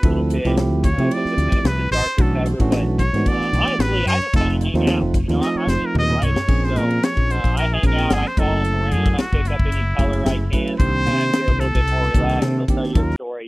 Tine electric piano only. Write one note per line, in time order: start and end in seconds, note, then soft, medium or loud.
0.04 0.36 F3 medium
0.04 0.36 A3 medium
0.04 0.36 C4 medium
0.04 0.36 E4 medium
0.04 0.37 A4 medium
0.45 0.87 F3 medium
0.45 0.87 A3 medium
0.45 0.88 C4 medium
0.45 0.88 E4 medium
0.45 0.88 G4 loud
0.99 1.84 F3 medium
0.99 1.84 A3 medium
0.99 1.84 C4 medium
0.99 1.85 E4 medium
0.99 1.85 G4 medium
2.18 2.51 E3 medium
2.18 2.51 A3 medium
2.18 2.51 C#4 medium
2.18 2.51 D4 medium
2.18 2.52 F#4 medium
2.59 3.02 E3 medium
2.59 3.02 A3 medium
2.59 3.02 C#4 medium
2.59 3.02 D4 medium
2.59 3.03 F#4 loud
3.14 3.99 E3 medium
3.14 3.99 A3 medium
3.14 4.00 B3 medium
3.14 4.00 D4 medium
3.14 4.00 F#4 medium
4.33 4.66 F3 medium
4.33 4.66 A3 medium
4.33 4.67 C4 medium
4.33 4.67 D#4 medium
4.33 4.67 F4 medium
4.75 5.17 F3 medium
4.75 5.17 A3 medium
4.75 5.17 C4 medium
4.75 5.17 D#4 medium
4.75 5.18 F4 medium
5.28 6.14 F3 medium
5.28 6.14 A3 medium
5.28 6.15 C4 medium
5.28 6.15 D#4 medium
5.28 6.15 F4 medium
6.48 7.34 F3 medium
6.48 7.35 A#3 medium
6.48 7.35 C4 medium
6.48 7.35 C#4 medium
6.48 7.35 G#4 medium
7.82 8.27 F3 medium
7.82 8.27 A#3 medium
7.82 8.27 C4 medium
7.82 8.27 C#4 medium
7.82 8.28 G#4 medium
8.37 9.24 F#3 medium
8.37 9.24 A3 medium
8.37 9.24 C#4 medium
8.37 9.25 E4 medium
8.37 9.25 A4 medium
9.98 10.42 F#3 medium
9.98 10.43 A3 medium
9.98 10.43 C#4 medium
9.98 10.43 E4 medium
9.98 10.43 G#4 medium
10.52 10.75 F#3 medium
10.52 10.75 A3 medium
10.52 10.75 C#4 medium
10.52 10.75 E4 medium
10.52 10.76 B4 medium
10.78 11.66 D#3 medium
10.78 11.66 A#3 medium
10.78 11.66 C4 medium
10.78 11.67 D4 medium
10.78 11.67 G4 medium
12.15 12.59 D#3 medium
12.15 12.59 A#3 medium
12.15 12.59 C4 medium
12.15 12.59 D4 medium
12.15 12.60 G4 medium
12.68 12.90 D#3 medium
12.68 12.91 A#3 medium
12.68 12.91 C4 medium
12.68 12.91 D4 medium
12.68 12.91 G4 medium
12.95 13.16 F#3 medium
12.95 13.16 A#3 medium
12.95 13.16 C#4 medium
12.95 13.16 D#4 medium
12.95 13.16 F4 medium